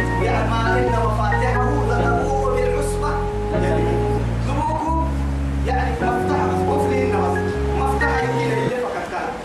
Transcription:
0.00 0.83 A#1 medium
0.00 0.83 D#3 medium
0.00 0.83 A#3 medium
0.00 0.83 C#4 medium
0.00 0.83 F#4 medium
0.00 0.19 A#4 medium
0.21 0.41 C#5 medium
0.66 0.88 F#4 medium
0.87 2.17 A#1 medium
0.87 1.07 A#4 medium
1.32 1.52 A#4 medium
1.55 4.18 G#4 medium
1.99 2.19 F3 medium
1.99 2.19 G#3 medium
1.99 2.19 C#4 medium
2.21 3.29 F1 medium
3.32 3.53 G#1 medium
3.54 4.62 A#1 medium
3.54 3.95 F3 medium
3.54 3.95 G#3 medium
3.54 3.96 C#4 medium
4.66 4.77 A#1 soft
4.87 5.95 C#2 medium
5.99 6.10 C#2 soft
5.99 6.84 E3 medium
5.99 6.85 A#3 medium
5.99 6.85 C#4 medium
5.99 6.70 F#4 medium
6.21 7.51 F#2 medium
6.68 7.34 G#4 medium
7.36 7.97 G#4 medium
7.55 8.18 C#2 medium
8.01 8.69 A#4 loud
8.21 8.69 C3 medium
8.66 8.69 F3 medium

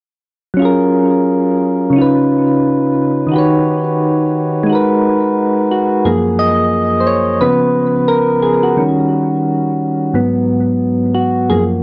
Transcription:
0.54 1.91 F#3 medium
0.54 1.92 C#4 medium
0.59 1.93 F4 medium
0.59 1.95 G#4 medium
0.65 1.96 A#4 medium
1.90 3.27 C#3 medium
1.90 3.28 C#4 medium
1.96 3.27 D#4 medium
1.96 3.31 F4 medium
2.02 3.33 B4 medium
3.27 4.63 D#3 medium
3.27 4.64 D#4 medium
3.32 4.66 F#4 medium
3.32 4.67 G4 medium
3.36 4.68 B4 medium
3.36 4.69 C#5 medium
4.63 6.00 G#3 medium
4.63 6.01 D#4 medium
4.70 5.70 F#4 medium
4.70 6.05 A#4 medium
4.75 6.06 B4 medium
5.71 6.07 F#4 medium
6.05 7.38 F#2 medium
6.05 7.38 F3 soft
6.05 7.38 A#3 medium
6.05 6.37 G#4 medium
6.39 6.98 D#5 loud
7.00 7.07 C5 medium
7.07 7.21 C#5 medium
7.41 8.40 C#3 medium
7.41 8.40 F3 soft
7.41 8.40 B3 medium
7.41 8.12 B4 medium
8.08 8.44 A#4 medium
8.42 8.65 G#4 medium
8.63 9.97 F#4 medium
8.77 9.26 D#3 soft
8.77 9.26 G3 soft
8.77 9.27 C#4 medium
10.14 10.63 G#2 medium
10.14 10.63 F#3 medium
10.14 10.63 B3 medium
11.15 11.51 F#4 medium
11.50 11.82 F#2 soft
11.50 11.82 F3 soft
11.50 11.82 A#3 medium
11.50 11.64 G#4 medium

